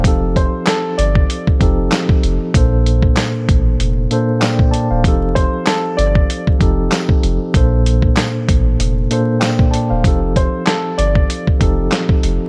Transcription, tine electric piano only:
Already playing: C5 F5
0.05 F3 C4 D#4 G4 A4
1.59 F3 C4 D#4 G4 A4
2.54 A#2 A#3 D4 A4 C5
4.10 A#2 A#3 D4 A4 C5
4.40 D5 G5
4.71 D5 A5
4.90 C5 F5
5.05 F3 C4 D#4 G4 A4
6.59 F3 C4 D#4 G4 A4
7.54 A#2 A#3 D4 A4 C5
9.10 A#2 A#3 D4 A4 C5
9.40 D5 G5
9.71 D5 A5
9.90 C5 F5
10.05 F3 C4 D#4 G4 A4
11.59 F3 C4 D#4 G4 A4

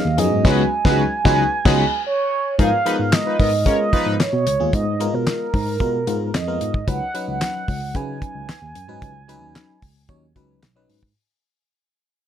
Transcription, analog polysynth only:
0.44 G#3 F#4 B4
0.84 G#3 F#4 B4
1.25 G#3 F#4 B4
1.65 G#3 F#4 B4
2.59 F3 D#4 G#4
2.85 F3 D#4 B4
3.26 F3 D#4 B4
3.39 B3 A#4 D#5
3.65 C#4 A#4 C#5
3.93 F3 D#4 B4

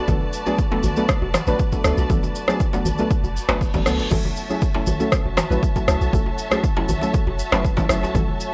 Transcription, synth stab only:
0.08 F#3 A3 B3 D4 A4
0.46 F#3 A3 B3 D4 G#4
0.71 F#3 A3 B3 D4 A4
0.97 F#3 A3 B3 D4 A4
1.47 F#3 A3 B3 D4 B4
1.72 F#3 A3 B3 D4 A4
1.85 F#3 A3 B3 D4 A4
2.10 F#3 A3 B3 D4 A4
2.48 F#3 A3 B3 D4 G#4
2.73 F#3 A3 B3 D4 A4
2.99 F#3 A3 B3 D4 A4
3.49 F#3 A3 B3 D4 B4
3.74 F#3 A3 B3 D4 A4
3.86 F#3 A3 B3 D4 A4
4.12 F#3 A3 C#4 E4 A4
4.50 F#3 A3 C#4 E4 G#4
4.75 F#3 A3 C#4 E4 A4
5.00 F#3 A3 C#4 E4 A4
5.51 F#3 A3 C#4 E4 B4
5.76 F#3 A3 C#4 E4 A4
5.88 F#3 A3 C#4 E4 A4
6.13 F#3 A3 C#4 E4 A4
6.52 F#3 A3 C#4 E4 G#4
6.77 F#3 A3 C#4 E4 A4
7.02 F#3 A3 C#4 E4 A4
7.52 F#3 A3 C#4 E4 B4
7.77 F#3 A3 C#4 E4 A4
7.89 F#3 A3 C#4 E4 A4
8.15 F#3 A3 C#4 E4 A4

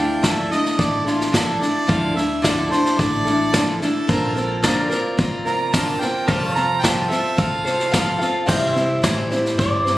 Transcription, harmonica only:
Already playing: G5
0.24 E5
0.51 D#5
0.79 D5
1.07 F4
1.34 A4
1.61 D5
1.91 F5
2.16 E5
2.44 D5
2.71 C5
2.99 D5
3.82 A4
5.46 A#5
5.73 A5
6.00 G5
6.27 A5
6.55 A#5
6.82 G5
7.11 E5
7.39 F5

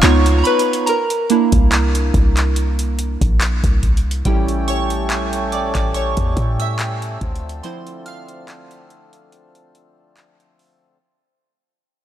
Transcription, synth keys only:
0.01 B3 D#4 F4 C#5 C#6
0.38 A#5
0.44 B4 B5
0.86 A#4 A#5
1.30 A#3 D4 E4
4.26 G3 C#4 E4 G4 G5
4.68 C#5 C#6
5.52 D5 D6
5.75 D5 D6
5.94 C#5 C#6
6.60 E5 E6
7.63 F3 C4 E4 C5 C6
8.06 F5 F6

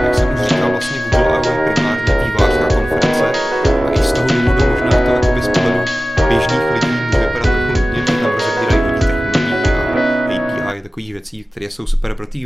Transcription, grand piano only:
Already playing: B2 B3 C#4 D#4
1.12 D#3 D#4 G4
1.16 A#4
2.37 G#3 B3
2.42 F#4
3.02 F#4 B4
3.20 G#4 C#5
3.33 A#4 D#5
3.51 F#4 B4
3.63 C#3 G#3 B3
3.67 E4
4.47 C#4 F#4
4.58 D#4 G#4
4.81 B3 E4
4.88 B2 B3 C#4
4.92 D#4
6.17 D#3 D#4 G4
6.21 A#4
7.43 G#3 B3
7.47 F#4
8.07 F#4 B4
8.25 G#4 C#5
8.38 A#4 D#5
8.57 F#4 B4
8.68 C#3 G#3 B3
8.73 E4
9.52 C#4 F#4
9.63 D#4 G#4
9.86 B3 E4
9.92 B2 B3 C#4
9.97 D#4

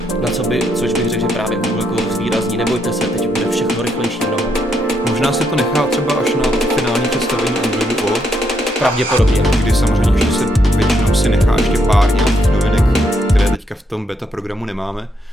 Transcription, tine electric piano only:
0.08 G3 A#3 D4 F4 C5
0.43 G3 A#3 D4 F4 A4
0.68 G3 A#3 D4 F4
0.73 A4
1.21 G3 A#3 D4 F4 A4
1.46 G3 A#3 D4 F4 C5
1.80 G3 A#3 D4 F4 A4
2.05 G3 A#3 D4 F4
2.10 A4
2.58 G3 A#3 D4 F4 A4
2.83 G3 A#3 D4 F4 C5
3.17 G3 A#3 D4 F4 A4
3.43 G3 A#3 D4 F4 A4
3.95 A#3 C4 D4 F4 A4
4.20 A#3 C4 D4 F4 C5
4.54 A#3 C4 D4 F4 A4
4.79 A#3 C4 D4 F4
4.84 A4
5.32 A#3 C4 D4 F4 A4
5.57 A#3 C4 D4 F4 C5
5.91 A#3 C4 D4 F4 A4
6.17 A#3 C4 D4 F4
6.21 A4
6.69 A#3 C4 D4 F4 A4
6.94 A#3 C4 D4 F4 C5
7.29 A#3 C4 D4 F4 A4
7.54 A#3 C4 D4 F4
7.58 A4
8.06 A#3 C4 D4 F4 A4
8.31 A#3 C4 D4 F4 C5
9.17 G3 A#3 D4 F4 A4
9.43 G3 A#3 D4 F4 A4
9.69 G3 A#3 D4 F4 C5
10.03 G3 A#3 D4 F4 A4
10.28 G3 A#3 D4 F4
10.33 A4
10.81 G3 A#3 D4 F4 A4
11.06 G3 A#3 D4 F4 C5
11.40 G3 A#3 D4 F4 A4
11.65 G3 A#3 D4 F4
11.70 A4
12.18 G3 A#3 D4 F4 A4
12.43 G3 A#3 D4 F4 C5
12.77 G3 A#3 D4 F4 A4
13.02 G3 A#3 D4 F4
13.07 A4

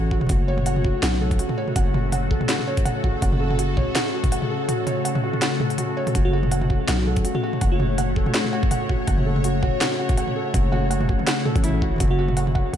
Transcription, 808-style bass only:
Already playing: A1
0.21 E1
0.30 F#1
1.03 B1
1.76 F#1
3.22 F#1
6.15 F#1
6.89 B1
7.62 F#1
9.08 F#1
10.54 F#1
11.56 A1
11.92 E1
12.00 F#1
12.73 B1

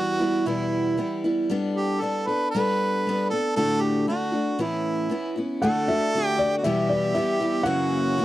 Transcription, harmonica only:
Already playing: F#4
0.47 E4
1.76 G4
2.01 A4
2.26 B4
2.51 B4
3.30 A4
3.56 A4
3.81 G4
4.08 F#4
4.61 E4
5.62 A4
6.26 G4
6.57 F#4
6.65 G4
7.67 F#4

